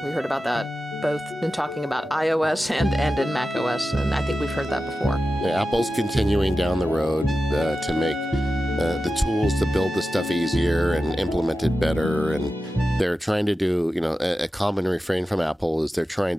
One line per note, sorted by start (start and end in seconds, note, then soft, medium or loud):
0.00 0.50 B2 medium
0.00 0.13 F#3 soft
0.00 0.51 D4 soft
0.00 0.52 F#4 soft
0.00 0.54 B4 soft
0.00 0.21 F#5 medium
0.20 0.58 E5 medium
0.55 2.77 D3 medium
0.55 2.07 F#5 medium
0.92 2.39 A3 soft
1.30 2.77 F#4 soft
1.68 2.77 A4 soft
2.04 2.78 D5 medium
2.42 2.78 A5 medium
2.80 3.13 C#2 medium
2.80 4.99 C#3 medium
2.80 7.20 B3 medium
2.80 7.20 E4 medium
2.80 11.61 C#5 medium
2.85 3.24 G#5 loud
3.19 4.28 G#3 medium
3.19 3.95 E5 loud
3.56 5.00 E4 medium
3.92 4.90 C#2 medium
3.92 4.66 G#4 medium
3.92 4.63 E5 medium
4.30 5.39 G#3 medium
4.63 4.71 E5 medium
4.68 6.11 G#4 medium
4.68 5.05 F#5 medium
5.04 5.36 C#2 medium
5.04 7.20 C#3 medium
5.08 6.86 G#5 medium
5.41 6.48 G#3 medium
5.79 7.21 E4 medium
6.14 7.10 C#2 medium
6.14 6.85 G#4 medium
6.49 7.21 G#3 soft
6.49 6.84 G#5 medium
6.86 7.22 G#4 medium
6.86 7.21 E5 medium
7.21 7.56 C#2 medium
7.21 9.37 C#3 medium
7.21 13.00 A3 medium
7.21 11.60 F#4 medium
7.27 7.64 A5 loud
7.58 8.66 A3 medium
7.63 8.33 F#5 loud
7.95 9.38 C#4 medium
8.33 9.28 C#2 medium
8.33 9.04 E4 medium
8.33 9.03 F#5 loud
8.68 9.77 A3 medium
9.05 10.48 E4 medium
9.05 9.47 G#5 loud
9.42 9.75 C#2 medium
9.42 11.60 C#3 medium
9.42 11.28 A5 medium
9.79 10.88 A3 medium
10.17 11.61 C#4 medium
10.53 11.50 C#2 medium
10.53 11.27 E4 medium
10.89 11.62 A3 soft
10.89 11.07 G#5 medium
11.10 11.26 F#5 medium
11.28 11.64 E4 medium
11.28 11.62 E5 medium
11.63 11.97 B1 medium
11.63 13.00 B2 medium
11.63 12.00 A3 medium
11.63 13.00 D4 medium
11.63 13.00 B4 medium
12.01 13.00 F#3 soft
12.01 13.00 A3 medium
12.37 13.00 A3 medium
12.37 13.00 F#4 medium
12.74 13.00 B1 medium
12.74 13.00 D4 medium
12.79 13.00 A5 medium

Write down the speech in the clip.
We heard about that both in talking about iOS and and in Mac OS, and I think we've heard that before. Apple's continuing down the road uh, to make uh, the tools to build the stuff easier and implement it better, and they're trying to do you know a, a common refrain from Apple is they're trying